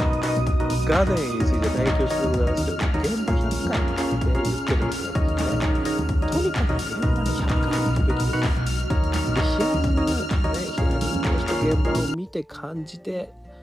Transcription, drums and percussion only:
0.00 kick, clap, closed hi-hat
0.13 closed hi-hat
0.23 clap, open hi-hat, tambourine
0.36 closed hi-hat, tambourine, high conga
0.47 kick, closed hi-hat, tambourine
0.60 closed hi-hat
0.70 open hi-hat, tambourine
0.83 closed hi-hat, tambourine
0.93 kick, clap, open hi-hat, tambourine, high conga
1.07 closed hi-hat
1.17 open hi-hat, tambourine
1.30 closed hi-hat, tambourine
1.40 kick, closed hi-hat, tambourine
1.54 closed hi-hat
1.64 clap, open hi-hat, tambourine, high conga
1.77 closed hi-hat, tambourine
1.87 kick, clap, closed hi-hat, tambourine
2.00 closed hi-hat
2.10 open hi-hat, tambourine
2.24 closed hi-hat, tambourine, high conga
2.34 kick, closed hi-hat, tambourine
2.47 closed hi-hat
2.57 open hi-hat, tambourine
2.70 closed hi-hat, tambourine
2.81 kick, clap, closed hi-hat, tambourine, high conga
2.94 closed hi-hat
3.04 open hi-hat, tambourine
3.18 closed hi-hat, tambourine
3.28 kick, closed hi-hat, tambourine
3.41 closed hi-hat
3.51 open hi-hat, tambourine, high conga
3.65 closed hi-hat, tambourine
3.75 kick, clap, closed hi-hat, tambourine
3.88 closed hi-hat
3.98 clap, open hi-hat, tambourine
4.11 closed hi-hat, tambourine, high conga
4.21 kick, closed hi-hat, tambourine
4.35 closed hi-hat
4.45 open hi-hat, tambourine
4.58 closed hi-hat, tambourine
4.68 kick, clap, closed hi-hat, tambourine, high conga
4.82 closed hi-hat
4.92 open hi-hat, tambourine
5.05 closed hi-hat, tambourine
5.15 kick, closed hi-hat
5.28 closed hi-hat
5.39 clap, open hi-hat, tambourine, high conga
5.52 closed hi-hat, tambourine
5.62 kick, clap, closed hi-hat, tambourine
5.75 closed hi-hat
5.85 open hi-hat, tambourine
5.99 closed hi-hat, tambourine, high conga
6.09 kick, closed hi-hat, tambourine
6.22 closed hi-hat
6.32 open hi-hat, tambourine
6.46 closed hi-hat, tambourine
6.56 kick, clap, closed hi-hat, tambourine, high conga
6.69 closed hi-hat
6.79 open hi-hat, tambourine
6.92 closed hi-hat, tambourine
7.02 kick, closed hi-hat, tambourine
7.16 closed hi-hat
7.25 open hi-hat, tambourine, high conga
7.39 kick, closed hi-hat, tambourine
7.49 kick, clap, closed hi-hat, tambourine
7.63 closed hi-hat
7.73 clap, open hi-hat, tambourine
7.86 closed hi-hat, tambourine, high conga
7.96 kick, closed hi-hat, tambourine
8.10 closed hi-hat
8.20 open hi-hat, tambourine
8.33 tambourine
8.43 kick, clap, open hi-hat, tambourine, high conga
8.57 closed hi-hat
8.66 open hi-hat, tambourine
8.80 closed hi-hat, tambourine
8.90 kick, closed hi-hat, tambourine
9.04 closed hi-hat
9.13 clap, open hi-hat, tambourine, high conga
9.27 closed hi-hat, tambourine
9.37 kick, clap, closed hi-hat, tambourine
9.51 closed hi-hat
9.60 open hi-hat, tambourine
9.74 closed hi-hat, tambourine, high conga
9.83 kick, closed hi-hat, tambourine
9.97 closed hi-hat
10.07 open hi-hat, tambourine
10.21 closed hi-hat, tambourine
10.30 kick, clap, closed hi-hat, tambourine, high conga
10.44 closed hi-hat
10.54 open hi-hat, tambourine
10.68 tambourine
10.78 kick, closed hi-hat, tambourine
10.91 closed hi-hat
11.01 open hi-hat, tambourine, high conga
11.14 closed hi-hat, tambourine
11.24 kick, clap, closed hi-hat, tambourine
11.38 closed hi-hat
11.48 clap, open hi-hat, tambourine
11.61 closed hi-hat, tambourine, high conga
11.71 kick, closed hi-hat, tambourine
11.85 closed hi-hat
11.95 open hi-hat, tambourine
12.08 closed hi-hat, tambourine

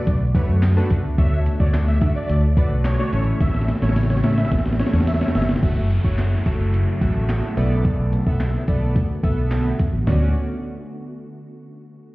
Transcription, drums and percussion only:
0.07 kick, closed hi-hat
0.35 kick, closed hi-hat
0.62 snare, clap, closed hi-hat, tambourine
0.90 kick, closed hi-hat
1.18 kick, closed hi-hat
1.46 closed hi-hat
1.60 kick
1.74 snare, clap, closed hi-hat, tambourine
2.01 kick, closed hi-hat
2.29 closed hi-hat
2.57 kick, closed hi-hat
2.85 snare, clap, closed hi-hat, tambourine
3.13 closed hi-hat
3.41 kick, snare, closed hi-hat
3.47 snare
3.54 snare
3.61 snare
3.68 snare, closed hi-hat
3.75 snare
3.82 snare
3.89 snare
3.96 snare, closed hi-hat, tambourine
4.03 snare
4.10 snare
4.17 snare
4.24 snare, closed hi-hat
4.31 snare
4.38 snare
4.45 snare
4.52 kick, snare, closed hi-hat
4.59 snare
4.66 snare
4.73 snare
4.79 snare, closed hi-hat
4.87 snare
4.93 snare
5.00 snare
5.07 snare, closed hi-hat, tambourine
5.14 snare
5.21 snare
5.28 snare
5.35 snare, open hi-hat
5.42 snare
5.49 snare
5.56 snare
5.63 kick, closed hi-hat
5.91 closed hi-hat
6.05 kick
6.18 snare, clap, closed hi-hat
6.46 kick, closed hi-hat
6.74 closed hi-hat
7.01 kick, closed hi-hat
7.29 snare, clap, closed hi-hat
7.57 closed hi-hat
7.85 kick, closed hi-hat
8.13 closed hi-hat
8.27 kick
8.40 snare, clap, closed hi-hat
8.68 kick, closed hi-hat
8.96 kick, closed hi-hat
9.23 kick, closed hi-hat
9.51 snare, clap, closed hi-hat
9.79 kick, closed hi-hat
10.07 snare, floor tom

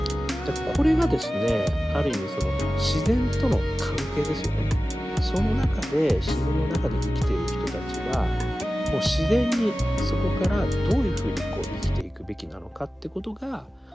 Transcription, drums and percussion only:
0.10 closed hi-hat
0.29 snare, closed hi-hat
0.56 closed hi-hat
0.75 kick, closed hi-hat
1.02 cross-stick, closed hi-hat
1.22 closed hi-hat
1.48 closed hi-hat
1.67 kick, closed hi-hat
2.13 snare, closed hi-hat
2.41 closed hi-hat
2.60 closed hi-hat
3.06 kick, closed hi-hat
3.33 closed hi-hat
3.52 kick, closed hi-hat
3.79 closed hi-hat
3.98 snare, closed hi-hat
4.25 closed hi-hat
4.44 closed hi-hat
4.71 kick, cross-stick, closed hi-hat
4.90 closed hi-hat
5.17 kick, closed hi-hat
5.36 closed hi-hat
5.63 kick
5.82 snare, closed hi-hat
6.10 kick, closed hi-hat
6.29 open hi-hat
6.75 kick, closed hi-hat
7.02 closed hi-hat
7.21 kick, closed hi-hat
7.48 closed hi-hat
7.67 snare, closed hi-hat
7.94 closed hi-hat
8.13 kick, closed hi-hat
8.40 cross-stick, closed hi-hat
8.60 closed hi-hat
8.86 closed hi-hat
9.06 kick, closed hi-hat
9.52 snare, closed hi-hat
9.79 closed hi-hat
9.98 closed hi-hat
10.44 kick, closed hi-hat
10.72 closed hi-hat
10.91 kick, closed hi-hat
11.17 closed hi-hat
11.37 snare, closed hi-hat
11.64 closed hi-hat
11.83 closed hi-hat

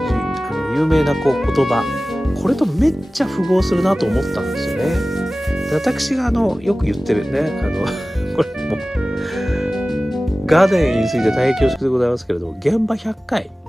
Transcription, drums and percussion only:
0.10 kick
0.33 snare
0.51 snare
0.74 snare
0.91 kick
1.13 snare
1.20 snare
1.28 snare
1.44 kick
1.67 snare
1.75 snare
1.84 snare
1.96 snare
2.08 snare
2.25 kick
2.46 snare
2.62 snare
2.79 kick
3.01 snare
3.19 snare
3.42 snare
3.60 kick
3.81 snare
3.98 snare
4.14 kick
4.37 snare
4.55 snare
4.78 snare
4.94 kick
5.14 snare
5.31 snare
5.47 kick
5.71 snare
5.89 snare
6.11 snare
6.28 kick
6.48 snare
6.65 snare
6.81 kick
6.93 snare
7.04 snare
7.13 snare
7.22 snare
7.34 snare
7.45 snare
7.62 kick
7.73 snare
7.83 snare
7.89 snare
7.98 snare
8.15 kick
8.40 snare
8.56 snare
8.79 snare
8.95 kick
9.16 snare
9.31 snare
9.48 kick
9.71 snare
9.88 snare
10.10 snare
10.28 kick
10.48 snare
10.65 snare
10.81 kick
11.05 snare
11.21 snare
11.43 snare
11.60 kick

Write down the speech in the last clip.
あの有名なこう言葉これとめっちゃ符合するなと思ったんですよね。で私があのよく言ってるねあのこれも ガーデンについて大変恐縮でございますけれども現場100回